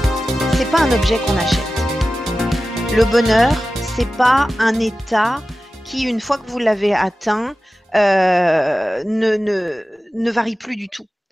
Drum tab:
HH |xxxxxxxxxxxxxxxx|xxxxxxxxxxxxxxxx|xxxxxxxxxxxxxxxx|xxxxxxxxxxxxxxxx|
SD |----o-------o---|----o-------o---|----o-------o---|----o-------o---|
BD |o---o---o---o---|o---o---o---o---|o---o---o---o---|o---o---o---o---|

HH |xxxxxxxxxxxxxxxx|
SD |----o-------o---|
BD |o---o---o---o---|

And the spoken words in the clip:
c'est pas un objet qu'on achète. Le bonheur, c'est pas un état qui, une fois que vous l'avez atteint, euh, ne, ne, varie plus du tout.